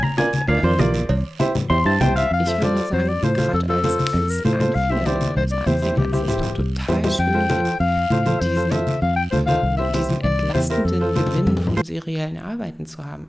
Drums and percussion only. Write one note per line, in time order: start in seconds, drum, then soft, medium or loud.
0.03 high conga medium
0.18 high conga medium
0.18 short guiro medium
0.33 high conga medium
0.33 short guiro medium
0.49 cowbell medium
0.49 high conga soft
0.49 long guiro medium
0.79 high conga medium
0.79 low timbale medium
0.79 short guiro medium
0.94 short guiro medium
1.09 cowbell loud
1.09 high conga soft
1.09 long guiro medium
1.40 high conga medium
1.40 short guiro medium
1.55 high conga medium
1.55 low conga medium
1.55 short guiro medium
1.70 cowbell medium
1.70 high conga soft
1.70 long guiro medium
2.01 high conga medium
2.01 low conga medium
2.01 low timbale medium
2.01 short guiro medium
2.16 short guiro medium
2.31 long guiro medium
2.47 high conga soft
2.62 high conga medium
2.62 short guiro medium
2.77 short guiro medium
2.92 high conga soft
2.92 long guiro medium
3.23 high conga medium
3.23 short guiro medium
3.38 high conga medium
3.38 short guiro medium
3.53 long guiro medium
3.69 high conga soft
3.84 high conga medium
3.84 short guiro medium
3.99 high conga medium
3.99 short guiro medium
4.14 high conga soft
4.14 long guiro medium
4.45 high conga medium
4.45 short guiro medium
4.60 high conga medium
4.60 short guiro medium
4.76 long guiro medium
4.91 high conga soft
5.06 high conga medium
5.06 short guiro medium
5.21 high conga medium
5.21 short guiro medium
5.36 high conga soft
5.36 long guiro medium
5.67 high conga medium
5.67 short guiro medium
5.82 short guiro medium
5.97 high conga medium
5.97 long guiro medium
6.13 high conga medium
6.28 low conga medium
6.28 short guiro medium
6.43 low conga medium
6.43 short guiro medium
6.58 long guiro medium
6.88 low conga medium
6.88 short guiro medium
7.04 low conga medium
7.04 short guiro medium
7.19 long guiro medium
7.35 high conga soft
7.49 high conga medium
7.49 short guiro medium
7.65 short guiro medium
7.80 high conga soft
7.80 long guiro medium
8.10 high conga medium
8.10 short guiro medium
8.26 high conga medium
8.26 short guiro medium
8.41 long guiro medium
8.56 high conga soft
8.72 high conga medium
8.72 short guiro medium
8.87 high conga medium
8.87 short guiro medium
9.02 high conga soft
9.02 long guiro medium
9.33 high conga medium
9.33 short guiro medium
9.48 high conga medium
9.48 short guiro medium
9.64 long guiro medium
9.79 high conga soft
9.94 high conga medium
9.94 short guiro medium
10.09 high conga medium
10.09 short guiro medium
10.24 high conga soft
10.24 long guiro medium
10.55 high conga medium
10.55 short guiro medium
10.70 short guiro medium
10.85 long guiro medium
11.01 high conga soft
11.16 high conga medium
11.16 short guiro medium
11.26 high conga medium
11.31 short guiro medium
11.36 high conga medium
11.46 high conga medium
11.46 long guiro medium
11.57 low conga medium
11.67 low conga medium
11.77 short guiro medium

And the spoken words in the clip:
ähm, ich würde mal sagen, gerade als, als Anfängerin oder als Anfänger ist es doch total schön, in, in diesen ähm, diesen entlastenden Gewinn vom seriellen Arbeiten zu haben.